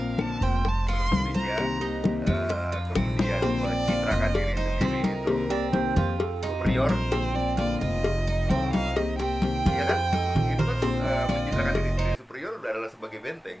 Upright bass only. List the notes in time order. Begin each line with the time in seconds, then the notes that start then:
Already playing: A#1
0.41 F1
1.11 C2
2.27 F2
2.96 A#1
4.11 F1
4.81 C2
5.96 F2
6.65 A#1
7.81 F1
8.50 C2
9.66 F2
10.35 A#1
11.52 F1